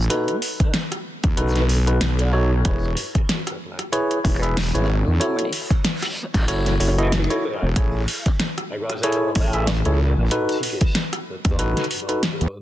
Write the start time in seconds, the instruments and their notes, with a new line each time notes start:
0.10 tine electric piano D#4 F#4 A4 B4, closed hi-hat
0.28 closed hi-hat
0.42 open hi-hat
0.60 kick, closed hi-hat
0.74 snare, closed hi-hat
0.92 cross-stick, closed hi-hat
1.24 wobble bass D#2, kick, cross-stick, closed hi-hat
1.37 wobble bass B1, tine electric piano D#4 F#4 A4 B4, closed hi-hat
1.56 snare, closed hi-hat
1.69 open hi-hat
1.87 tine electric piano D#4 F#4 A4 B4, closed hi-hat
2.01 wobble bass B1, snare, closed hi-hat
2.19 closed hi-hat
2.33 tine electric piano D#4 F#4 A4 C#5
2.65 wobble bass E1, tine electric piano E4 G#4 B4 C#5, kick, closed hi-hat
2.97 open hi-hat
3.15 kick, closed hi-hat
3.29 snare, closed hi-hat
3.47 cross-stick, closed hi-hat
3.79 cross-stick, closed hi-hat
3.92 tine electric piano E4 G#4 B4 C#5, closed hi-hat
4.11 closed hi-hat
4.24 wobble bass E1, tine electric piano E4 G#4 B4 C#5, kick, open hi-hat
4.42 tine electric piano E4 G#4 B4 E5, closed hi-hat
4.57 snare, closed hi-hat
4.74 wobble bass G#1, tine electric piano E4 G#4 B4 C#5, closed hi-hat
5.07 wobble bass E2
5.20 tine electric piano E4 F#4 A4 C#5, closed hi-hat
5.39 closed hi-hat
5.53 open hi-hat
5.71 kick, closed hi-hat
5.85 snare, closed hi-hat
6.02 cross-stick, closed hi-hat
6.34 wobble bass A1, kick, cross-stick, closed hi-hat
6.48 wobble bass F#1, tine electric piano E4 F#4 A4 C#5, closed hi-hat
6.66 snare, closed hi-hat
6.80 wobble bass F#1, tine electric piano E4 F#4 A4 C#5, open hi-hat
6.98 tine electric piano E4 F#4 A4 D#5, closed hi-hat
7.12 snare, closed hi-hat
7.30 tine electric piano E4 F#4 A4 C#5, closed hi-hat
7.62 wobble bass E1
7.76 wobble bass A1, tine electric piano E4 G#4 A4 C#5, kick, closed hi-hat
8.08 open hi-hat
8.26 kick, closed hi-hat
8.40 snare, closed hi-hat
8.58 cross-stick, closed hi-hat
8.90 cross-stick, closed hi-hat
9.03 tine electric piano E4 G#4 A4 C#5, closed hi-hat
9.12 closed hi-hat
9.35 wobble bass A1, tine electric piano E4 G#4 A4 C#5, kick, open hi-hat
9.53 tine electric piano E4 G#4 A4 E5, closed hi-hat
9.67 snare, closed hi-hat
9.85 wobble bass C#2, tine electric piano E4 G#4 A4 C#5, closed hi-hat
10.17 wobble bass A1
10.31 tine electric piano D#4 F#4 A4 B4, closed hi-hat
10.49 closed hi-hat
10.63 open hi-hat
10.81 kick, closed hi-hat
10.95 snare, closed hi-hat
11.13 cross-stick, closed hi-hat
11.45 wobble bass D#2, kick, cross-stick, closed hi-hat
11.59 wobble bass A1, tine electric piano D#4 F#4 A4 B4, closed hi-hat
11.77 snare, closed hi-hat
11.84 closed hi-hat
11.91 closed hi-hat, open hi-hat
12.00 closed hi-hat
12.09 tine electric piano D#4 F#4 A4 B4, closed hi-hat
12.23 snare, closed hi-hat
12.41 wobble bass D#2, closed hi-hat